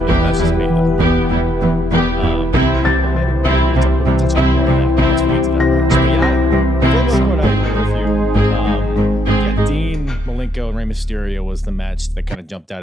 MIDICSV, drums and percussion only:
0, 0, Header, 1, 2, 480
1, 0, Start_track
1, 0, Tempo, 612245
1, 71, Time_signature, 4, 2, 24, 8
1, 9689, End_track
2, 0, Start_track
2, 0, Title_t, "Taiko and cinematic ensemble drums"
2, 70, Note_on_c, 9, 41, 76
2, 148, Note_off_c, 9, 41, 0
2, 789, Note_on_c, 9, 41, 66
2, 868, Note_off_c, 9, 41, 0
2, 1990, Note_on_c, 9, 41, 83
2, 2068, Note_off_c, 9, 41, 0
2, 2711, Note_on_c, 9, 41, 69
2, 2789, Note_off_c, 9, 41, 0
2, 3910, Note_on_c, 9, 41, 76
2, 3988, Note_off_c, 9, 41, 0
2, 4633, Note_on_c, 9, 41, 61
2, 4712, Note_off_c, 9, 41, 0
2, 5831, Note_on_c, 9, 41, 89
2, 5909, Note_off_c, 9, 41, 0
2, 6552, Note_on_c, 9, 41, 62
2, 6631, Note_off_c, 9, 41, 0
2, 9689, End_track
0, 0, End_of_file